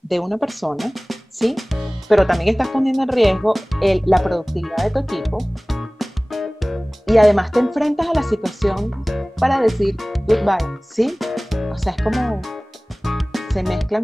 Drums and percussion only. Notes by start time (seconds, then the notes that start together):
0.48 snare
0.79 snare
0.95 snare
1.10 snare
1.41 snare
1.57 snare
1.71 kick, crash
2.02 closed hi-hat
2.18 kick
2.33 snare, closed hi-hat
2.64 snare, closed hi-hat
2.94 closed hi-hat
3.11 snare
3.25 kick, closed hi-hat
3.55 snare, closed hi-hat
3.72 kick
3.86 snare, closed hi-hat
4.17 kick, closed hi-hat
4.48 closed hi-hat
4.78 snare, closed hi-hat
5.09 closed hi-hat
5.25 kick
5.40 closed hi-hat
5.56 snare
5.70 kick, closed hi-hat
6.01 snare, closed hi-hat
6.17 kick
6.32 snare, closed hi-hat
6.62 kick, closed hi-hat
6.93 closed hi-hat
7.09 kick
7.23 snare, closed hi-hat
7.54 snare, closed hi-hat
7.85 closed hi-hat
8.01 snare
8.15 kick, closed hi-hat
8.46 snare, closed hi-hat
8.62 kick
8.76 snare, closed hi-hat
9.07 kick, closed hi-hat
9.38 closed hi-hat
9.68 snare, closed hi-hat
9.99 snare, closed hi-hat
10.15 kick
10.29 closed hi-hat
10.60 kick, closed hi-hat
11.07 snare
11.21 snare
11.37 snare
11.51 kick, closed hi-hat
11.83 kick, closed hi-hat
11.98 kick
12.13 snare, closed hi-hat
12.43 snare, closed hi-hat
12.74 closed hi-hat
12.90 snare
13.05 closed hi-hat
13.20 kick
13.34 snare, closed hi-hat
13.51 kick
13.65 snare, closed hi-hat
13.81 kick